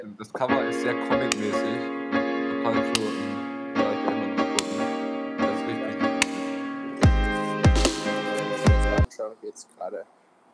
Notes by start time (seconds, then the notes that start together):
0.48 A#3 C#4 F4 G#4
0.52 C#5
1.11 A#3 C#4 F4 G#4 C#5
1.32 finger snap
1.51 A#3 C#4 F4 G#4 C#5
2.11 A#3 C#4 F4 G#4 C#5
2.73 A#3 C#4 F4 G#4 C#5
2.95 finger snap
3.75 A#3 C#4 D#4 G4 C#5
4.37 A#3 C#4 D#4 G4 C#5
4.59 finger snap
4.78 A#3 C#4 D#4 G4 C#5
5.38 A#3 C#4 D#4 G4
5.42 C#5
6.00 A#3 C#4 D#4 G4
6.04 C#5
6.22 finger snap
7.01 D#3 G#3 C4 D#4 G4 C5, kick
7.63 G#3 C4 D#4 G4 C5, kick
7.76 snare
7.85 finger snap, snare
8.04 G#3 C4 D#4 G4 C5
8.64 G#3 C4 D#4 G4, kick
8.68 C5
8.98 kick